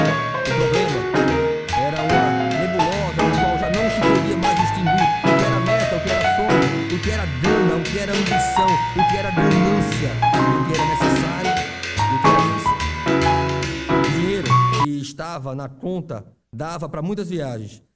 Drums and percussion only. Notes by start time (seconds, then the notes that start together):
0.05 ride
0.45 hi-hat pedal, ride
0.59 snare
0.73 snare, ride
0.88 hi-hat pedal
1.14 snare
1.28 ride
1.68 hi-hat pedal, ride
1.96 ride
2.09 ride
2.51 ride
2.79 snare
2.92 hi-hat pedal, ride
3.19 ride
3.33 hi-hat pedal
3.74 ride
3.88 snare
4.02 snare
4.15 hi-hat pedal, ride
4.43 snare, ride
4.56 ride
4.98 ride
5.26 snare
5.39 hi-hat pedal, ride
5.66 ride
5.80 hi-hat pedal, ride
6.07 snare, ride
6.21 ride
6.49 snare
6.62 hi-hat pedal, ride
6.90 ride
7.03 ride
7.44 ride
7.85 hi-hat pedal, ride
8.13 snare, ride
8.26 hi-hat pedal, ride
8.68 ride
8.96 kick
9.09 ride
9.51 hi-hat pedal, ride
9.79 kick
9.92 ride
10.34 hi-hat pedal, ride
10.74 hi-hat pedal, ride
11.02 snare, ride
11.16 ride
11.43 snare
11.57 hi-hat pedal, ride
11.83 ride
11.97 hi-hat pedal
12.25 snare, ride
12.39 snare, ride
12.66 kick
12.80 hi-hat pedal, ride
13.08 ride
13.21 hi-hat pedal, ride
13.49 ride
13.62 ride
13.90 kick
14.04 hi-hat pedal, ride
14.46 ride
14.72 snare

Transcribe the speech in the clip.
O problema era uma nebulosa na qual já não se podia mais distinguir o que era meta, o que era sonho, o que era gana, o que era ambição, o que era ganância, o que era necessário e o que era vício. O dinheiro que estava na conta dava para muitas viagens,